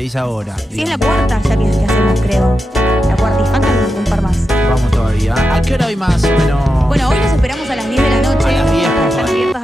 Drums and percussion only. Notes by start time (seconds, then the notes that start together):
0.58 closed hi-hat
0.86 closed hi-hat
1.02 cross-stick, closed hi-hat
1.29 closed hi-hat
1.45 kick, cross-stick, closed hi-hat
1.72 closed hi-hat
1.89 closed hi-hat
2.16 closed hi-hat
2.31 closed hi-hat
2.59 closed hi-hat
2.75 closed hi-hat
3.03 closed hi-hat
3.18 kick, cross-stick, closed hi-hat
3.45 closed hi-hat
3.62 open hi-hat
3.89 closed hi-hat
4.06 closed hi-hat
4.33 closed hi-hat
4.49 closed hi-hat
4.77 closed hi-hat
4.93 kick, cross-stick, closed hi-hat
5.20 closed hi-hat
5.36 closed hi-hat
5.64 closed hi-hat
5.80 snare
6.09 snare
6.24 snare
6.38 snare
6.66 kick
6.81 mid tom
6.96 snare
7.10 floor tom
7.24 floor tom
7.39 floor tom
7.53 crash
7.80 closed hi-hat
7.97 closed hi-hat
8.24 closed hi-hat
8.40 kick, cross-stick, closed hi-hat
8.67 closed hi-hat
8.83 closed hi-hat
9.11 closed hi-hat
9.27 closed hi-hat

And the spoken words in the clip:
dice ahora. Sí, es la cuarta ya que, que hacemos, creo. La cuarta, y faltan un par más. Vamos todavía. ¿A qué hora hoy más o menos? Bueno, hoy los esperamos a las 10 de la noche. A las 10 puertas puntual. están abiertas